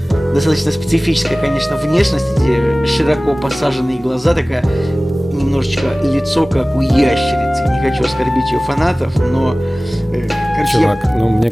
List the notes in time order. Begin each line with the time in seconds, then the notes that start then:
0.09 F#1 F#3 E4 G#4, kick, closed hi-hat
0.13 A4 B4
0.87 A1, closed hi-hat
1.23 D#5, snare, closed hi-hat
1.98 C2 C#5, kick, closed hi-hat
2.35 C#2 C#3 G#3 D#4 E4 A#4, kick, closed hi-hat
2.40 B3 F#4
3.13 B1 G#4, closed hi-hat
3.50 F#4, snare, closed hi-hat
4.25 E1, kick, closed hi-hat
4.63 F1 F3 D#4 G4, kick, closed hi-hat
4.67 G#4 A#4
5.40 G1, closed hi-hat
5.76 D5, snare, closed hi-hat
6.51 C#2, kick, closed hi-hat
6.55 D#5
6.88 D2 D3 C4 D4 F4 G4 F5, kick, closed hi-hat
6.94 C5
7.65 C2 G5, kick, closed hi-hat
7.99 B4
8.03 A5, snare, closed hi-hat
8.77 F1, kick, closed hi-hat
9.14 F#1 F#3 E4 G#4, kick, closed hi-hat
9.19 A4 B4
9.92 A1, closed hi-hat
10.29 G#5, snare, closed hi-hat
11.04 C2 F#5, kick, closed hi-hat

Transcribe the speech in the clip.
достаточно специфическая, конечно, внешность, эти широко посаженные глаза, такая немножечко лицо, как у ящерицы. Не хочу оскорбить ее фанатов, но э, короче, я- Чувак, ну мне